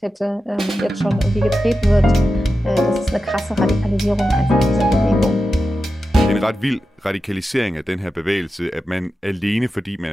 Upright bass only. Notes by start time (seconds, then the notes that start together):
1.21 G#1
1.83 F1
2.24 C2
2.35 A1
2.45 A#1
2.94 muted upright bass stroke
3.07 D#2
3.56 A#1
3.68 G#1
4.30 C2
4.59 A#1
4.91 G#1
5.22 A1
5.53 D#2
6.14 G#1